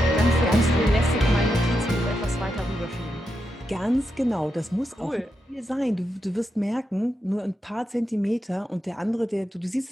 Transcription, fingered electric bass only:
0.18 0.42 D#1 medium
0.52 0.76 D#1 medium
0.87 1.10 D#1 medium
1.21 1.45 A#1 medium
1.54 1.78 A#1 medium
1.89 2.13 A#1 medium
2.23 2.47 A#1 medium
2.58 2.82 A#1 loud
2.93 3.16 A#1 medium
3.27 3.50 A#1 medium
3.61 3.84 A#1 loud
3.95 4.42 D#1 medium
4.63 4.87 D#1 medium
4.98 5.21 D#1 medium
5.31 5.55 D#1 loud
5.66 5.90 D#1 medium
6.00 6.24 D#1 medium
6.34 6.58 D#1 medium

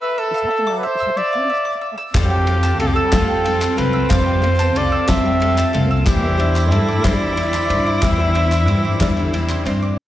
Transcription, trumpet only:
0.00 0.20 B4 medium
0.19 0.77 A4 medium
0.78 0.86 B4 medium
0.85 1.19 C5 loud
1.17 1.90 D5 loud
2.16 2.77 G4 medium
2.80 2.89 A4 medium
2.87 2.96 G4 medium
2.94 3.79 A4 loud
3.78 4.12 B4 medium
4.10 4.79 C5 loud
4.77 5.10 D5 medium
5.09 5.82 E5 medium
6.07 6.66 G4 loud
6.66 6.73 G4 medium
6.71 7.05 A4 medium
7.04 8.03 D5 medium
8.02 9.33 E5 medium

